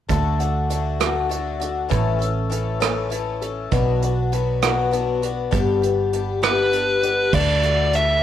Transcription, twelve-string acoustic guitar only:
0.09 0.39 D3 medium
0.09 0.40 A3 medium
0.09 0.39 D4 medium
0.09 0.38 F#4 medium
0.39 0.69 A3 soft
0.39 0.69 D4 soft
0.39 0.70 F#4 soft
0.70 1.00 D3 soft
0.70 0.99 A3 medium
0.70 0.99 D4 medium
0.70 0.99 F#4 medium
1.00 1.28 D3 medium
1.00 1.28 A3 soft
1.00 1.29 D4 medium
1.00 1.30 F#4 medium
1.29 1.60 D3 soft
1.29 1.60 A3 soft
1.29 1.60 D4 soft
1.29 1.58 F#4 medium
1.60 1.89 A3 soft
1.60 1.89 D4 soft
1.60 1.90 F#4 soft
1.89 2.20 A2 medium
1.89 2.20 E3 medium
1.89 2.19 A3 medium
1.89 2.19 C#4 medium
1.89 2.17 A4 medium
2.19 2.49 A3 soft
2.19 2.50 C#4 soft
2.19 2.50 A4 soft
2.50 2.80 E3 medium
2.50 2.80 A3 soft
2.50 2.80 C#4 medium
2.50 2.79 A4 medium
2.80 3.12 A2 medium
2.80 3.09 E3 medium
2.80 3.09 A3 medium
2.80 3.10 C#4 medium
2.80 3.11 A4 medium
3.10 3.41 E3 soft
3.10 3.41 A3 medium
3.10 3.41 C#4 medium
3.10 3.40 A4 medium
3.42 3.71 A3 soft
3.42 3.72 C#4 soft
3.42 3.72 A4 soft
3.71 4.02 B2 medium
3.71 4.02 F#3 medium
3.71 4.02 B3 medium
3.71 4.02 D4 medium
3.71 4.01 F#4 medium
4.02 4.32 B3 soft
4.02 4.33 D4 soft
4.02 4.32 F#4 soft
4.32 4.62 F#3 medium
4.32 4.62 B3 medium
4.32 4.61 D4 medium
4.32 4.61 F#4 medium
4.62 4.93 B2 medium
4.62 4.90 F#3 medium
4.62 4.91 B3 medium
4.62 4.91 D4 medium
4.62 4.92 F#4 medium
4.91 5.22 F#3 medium
4.91 5.23 B3 medium
4.91 5.23 D4 medium
4.91 5.21 F#4 medium
5.22 5.50 B3 soft
5.22 5.51 D4 soft
5.22 5.52 F#4 soft
5.51 5.82 G2 medium
5.51 5.82 D3 medium
5.51 5.82 G3 medium
5.51 5.82 B3 medium
5.51 5.82 D4 medium
5.51 5.81 G4 medium
5.82 6.12 G3 soft
5.82 6.12 B3 soft
5.82 6.13 D4 soft
5.82 6.13 G4 soft
6.13 6.42 G3 soft
6.13 6.42 B3 soft
6.13 6.42 D4 medium
6.13 6.41 G4 medium
6.42 6.74 G2 soft
6.42 6.73 D3 medium
6.42 6.71 G3 medium
6.42 6.71 B3 medium
6.42 6.73 D4 medium
6.42 6.73 G4 medium
6.72 7.03 G3 medium
6.72 7.02 B3 soft
6.72 7.02 D4 medium
6.72 7.01 G4 medium
7.02 7.33 G3 soft
7.02 7.33 B3 soft
7.02 7.33 D4 soft
7.02 7.33 G4 soft
7.33 7.63 D3 medium
7.33 7.63 A3 medium
7.33 7.62 D4 medium
7.33 7.61 F#4 medium
7.62 7.93 A3 soft
7.62 7.93 D4 soft
7.62 7.93 F#4 soft
7.93 8.22 D3 soft
7.93 8.22 A3 soft
7.93 8.22 D4 medium
7.93 8.22 F#4 medium

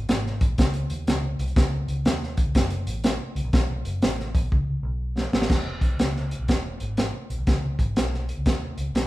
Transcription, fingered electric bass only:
0.08 0.43 G#1 loud
0.49 0.57 B1 medium
0.58 0.86 C#2 loud
0.90 1.05 D#2 medium
1.07 1.34 C#2 medium
1.39 1.54 C2 loud
1.56 1.84 C#2 loud
1.88 2.03 C#2 loud
2.06 2.41 D#2 medium
2.46 2.54 C#2 medium
2.55 2.82 F#1 medium
2.86 3.15 A1 medium
3.35 3.43 C#2 loud
3.45 3.52 A#1 medium
3.53 3.80 B1 loud
3.85 4.00 F#1 medium
4.02 4.37 A1 medium
4.43 4.51 B1 medium
4.52 4.79 C#2 medium
4.83 5.25 B1 medium
5.33 5.48 A1 medium
5.50 5.77 E1 loud
5.81 5.96 B1 medium
6.00 6.34 C#2 medium
6.39 6.47 B1 medium
6.49 6.76 E1 medium
6.81 7.09 G#1 medium
7.30 7.37 B1 medium
7.38 7.46 C2 medium
7.47 7.74 C#2 loud
7.79 7.94 G#1 medium
7.96 8.31 B1 medium
8.37 8.45 C#2 medium
8.46 8.73 D#2 medium
8.78 8.92 C#2 medium
8.94 9.06 B1 medium

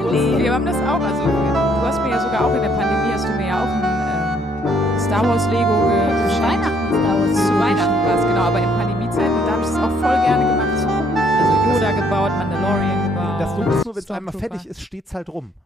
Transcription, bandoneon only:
0.72 0.97 C4 medium
0.72 0.97 C5 medium
1.00 1.25 D4 soft
1.00 1.27 D5 medium
1.27 1.52 C#4 soft
1.27 1.55 C#5 medium
1.54 2.07 E4 medium
1.54 2.06 E5 medium
2.11 2.77 F#4 medium
2.11 2.83 F#5 medium
2.82 3.20 G4 medium
2.82 3.25 G5 medium
3.23 3.36 A4 medium
3.23 3.36 A5 medium
3.51 3.77 F#4 medium
3.51 3.81 F#5 medium
3.82 4.34 F#4 soft
3.82 4.34 F#5 medium
4.66 5.20 D4 soft
4.66 5.19 D5 medium
5.23 5.49 F4 soft
5.23 5.52 F5 medium
5.53 6.05 F4 soft
5.53 6.05 F5 medium
6.08 6.61 G4 medium
6.08 6.60 G5 medium
6.65 6.91 G4 soft
6.65 6.91 G5 medium
6.93 7.32 A#4 medium
6.93 7.32 A#5 medium
7.36 7.75 G#4 medium
7.36 7.78 G#5 medium
7.79 8.85 F4 medium
7.79 8.86 F5 medium
9.18 9.69 D#4 medium
9.18 9.69 D#5 medium
9.75 9.87 F4 medium
9.75 9.86 F5 medium
10.03 10.54 F#4 medium
10.03 10.59 F#5 medium
10.59 10.84 G4 medium
10.59 10.84 G5 medium
10.88 10.99 G4 medium
10.88 10.99 G5 medium
11.16 11.94 A4 medium
11.16 12.00 A5 medium
12.00 12.12 G4 medium
12.00 12.12 G5 medium
12.27 12.39 F4 soft
12.27 12.40 F5 medium
12.53 13.06 G4 medium
12.53 13.07 G5 medium
13.61 13.67 F5 soft
13.69 13.83 D#4 soft
13.69 13.83 D#5 medium

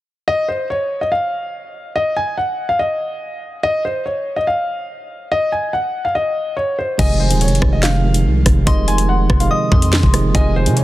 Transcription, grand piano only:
0.28 0.46 D#5 loud
0.48 0.67 C5 medium
0.70 0.99 C#5 medium
1.01 1.11 D#5 medium
1.12 1.92 F5 medium
1.96 2.14 D#5 loud
2.16 2.35 G#5 medium
2.38 2.67 F#5 medium
2.69 2.78 F5 medium
2.79 3.59 D#5 medium
3.63 3.82 D#5 loud
3.85 4.03 C5 medium
4.06 4.35 C#5 medium
4.36 4.46 D#5 medium
4.47 5.27 F5 medium
5.32 5.50 D#5 loud
5.52 5.71 G#5 medium
5.73 6.03 F#5 medium
6.05 6.14 F5 medium
6.15 6.55 D#5 medium
6.57 6.75 C#5 medium
6.79 6.97 C5 medium
6.99 7.18 D#5 loud
7.20 7.39 C5 medium
7.42 7.71 C#5 medium
7.73 7.82 D#5 medium
7.83 8.63 F5 medium
8.67 8.86 D#5 loud
8.88 9.06 G#5 medium
9.09 9.38 F#5 medium
9.40 9.50 F5 medium
9.51 10.31 D#5 medium
10.35 10.53 D#5 loud
10.56 10.75 C5 medium
10.77 10.84 C#5 medium

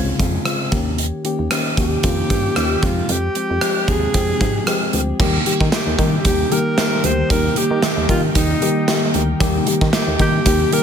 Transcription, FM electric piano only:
0.00 0.19 C#3 medium
0.00 0.19 G#3 medium
0.00 0.20 C4 medium
0.00 0.20 F4 medium
0.19 0.38 C#3 medium
0.19 0.38 G#3 medium
0.19 0.38 C4 medium
0.19 0.38 F4 medium
0.45 0.64 C#3 medium
0.45 0.64 G#3 medium
0.45 0.64 C4 medium
0.45 0.64 F4 medium
0.71 1.15 D#3 medium
0.71 1.15 A#3 medium
0.71 1.15 C#4 medium
0.71 1.16 G4 medium
1.24 1.43 D#3 medium
1.24 1.43 A#3 medium
1.24 1.43 C#4 medium
1.24 1.43 G4 medium
1.51 1.69 D#3 medium
1.51 1.69 A#3 medium
1.51 1.70 C#4 medium
1.51 1.70 G4 medium
1.77 1.96 D#3 medium
1.77 1.96 A#3 medium
1.77 1.96 C#4 medium
1.77 1.96 G4 medium
2.03 2.22 D#3 medium
2.03 2.22 A#3 medium
2.03 2.22 C#4 medium
2.03 2.22 F4 medium
2.29 2.48 D#3 medium
2.29 2.48 A#3 medium
2.29 2.48 C#4 medium
2.29 2.49 G4 medium
2.56 2.75 D#3 medium
2.56 2.75 A#3 medium
2.56 2.75 C#4 medium
2.56 2.75 G4 medium
2.82 3.26 F3 medium
2.82 3.26 G#3 medium
2.82 3.26 C4 medium
2.82 3.26 G4 medium
3.36 3.54 F3 medium
3.36 3.54 G#3 medium
3.36 3.54 C4 medium
3.36 3.54 G4 medium
3.62 3.80 F3 medium
3.62 3.80 G#3 medium
3.62 3.80 C4 medium
3.62 3.81 G4 medium
3.88 4.06 F3 medium
3.88 4.07 G#3 medium
3.88 4.07 C4 medium
3.88 4.07 G4 medium
4.14 4.33 F3 medium
4.14 4.33 G#3 medium
4.14 4.33 C4 medium
4.14 4.33 G4 medium
4.40 4.59 F3 medium
4.40 4.59 G#3 medium
4.40 4.59 C4 medium
4.40 4.59 G4 medium
4.67 4.85 F3 medium
4.67 4.85 G#3 medium
4.67 4.86 C4 medium
4.67 4.86 G4 medium
4.93 5.12 F3 medium
4.93 5.12 G#3 medium
4.93 5.12 C4 medium
4.93 5.12 G4 medium
5.19 5.38 D#3 loud
5.19 5.38 G3 loud
5.19 5.38 A#3 loud
5.19 5.38 G4 loud
5.45 5.64 D#3 medium
5.45 5.64 G3 medium
5.45 5.64 A#3 medium
5.45 5.65 G4 medium
5.72 5.91 D#3 medium
5.72 5.91 G3 medium
5.72 5.91 A#3 medium
5.72 5.91 G4 medium
5.99 6.17 D#3 medium
5.99 6.17 G3 medium
5.99 6.17 A#3 medium
5.99 6.18 G4 medium
6.25 6.43 D#3 medium
6.25 6.43 G3 medium
6.25 6.44 A#3 medium
6.25 6.44 G4 medium
6.51 6.69 D#3 medium
6.51 6.70 G3 medium
6.51 6.70 A#3 medium
6.51 6.70 G4 loud
6.78 6.96 D#3 medium
6.78 6.96 G3 medium
6.78 6.96 A#3 medium
6.78 6.97 G4 loud
7.04 7.22 D#3 medium
7.04 7.22 G3 medium
7.04 7.22 A#3 medium
7.04 7.23 G4 medium
7.30 7.49 D#3 medium
7.30 7.49 G3 medium
7.30 7.49 A#3 medium
7.30 7.49 G4 loud
7.56 7.74 D#3 medium
7.56 7.75 G3 medium
7.56 7.75 A#3 medium
7.56 7.75 G4 medium
7.83 8.01 D#3 medium
7.83 8.01 G3 medium
7.83 8.02 A#3 medium
7.83 8.02 G4 medium
8.09 8.27 D#3 medium
8.09 8.28 G3 medium
8.09 8.28 A#3 medium
8.09 8.28 G4 medium
8.35 8.53 D#3 medium
8.35 8.54 G3 medium
8.35 8.54 A#3 medium
8.35 8.54 G4 medium
8.61 8.80 D#3 loud
8.61 8.80 G3 medium
8.61 8.80 A#3 medium
8.61 8.80 G4 loud
8.88 9.06 D#3 medium
8.88 9.06 G3 medium
8.88 9.07 A#3 medium
8.88 9.07 G4 loud
9.14 9.33 D#3 medium
9.14 9.33 G3 medium
9.14 9.33 A#3 medium
9.14 9.33 G4 loud
9.40 9.59 D#3 loud
9.40 9.59 G3 loud
9.40 9.59 A#3 loud
9.40 9.59 G4 loud
9.67 9.85 D#3 medium
9.67 9.85 G3 medium
9.67 9.86 A#3 medium
9.67 9.86 G4 medium
9.93 10.12 D#3 medium
9.93 10.12 G3 medium
9.93 10.12 A#3 medium
9.93 10.12 G4 medium
10.20 10.38 D#3 medium
10.20 10.38 G3 medium
10.20 10.38 A#3 medium
10.20 10.39 G4 medium
10.46 10.64 D#3 medium
10.46 10.64 G3 medium
10.46 10.65 A#3 medium
10.46 10.65 G4 medium
10.72 10.82 D#3 loud
10.72 10.82 G3 medium
10.72 10.82 A#3 medium
10.72 10.82 G4 loud

